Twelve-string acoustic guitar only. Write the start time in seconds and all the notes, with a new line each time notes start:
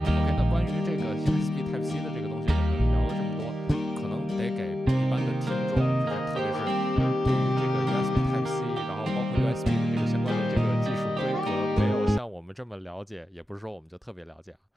0.05 D#3 G3 A#3 D#4 G4
0.67 G3 A#3 D#4 G4
0.98 A#3 D#4 G4
1.26 D#3 G3 A#3 D#4 G4
1.88 G3 A#3 D#4 G4
2.48 D#3 G3 A#3 D#4 G4
3.09 G3 A#3 D#4 G4
3.40 A#3 D#4 G4
3.69 D#3 G3 A#3 D#4 G4
4.29 G3 A#3 D#4 G4
4.89 C3 G3 A#3 D#4 G4
5.18 A#3 D#4 G4
5.47 G3 A#3 D#4 G4
5.76 A#3 D#4 G4
6.37 A#3 D#4 G4
6.67 G3 A#3 D#4 G4
7.27 C3 G3 A#3 D#4 G4
7.57 A#3 D#4 G4
7.87 G3 A#3 D#4 G4
8.17 A#3 D#4 G4
8.76 A#3 D#4 G4
9.06 G3 A#3 D#4 G4
9.66 A#2 D#3 G3 A#3 D#4 G4
9.96 G3 A#3 D#4 G4
10.26 G3 A#3 D#4 G4
10.57 G3 A#3 D#4 G4
11.17 G3 A#3 D#4 G4
11.45 G3 A#3 D#4 G4
11.76 G#3 C4 D#4 A#4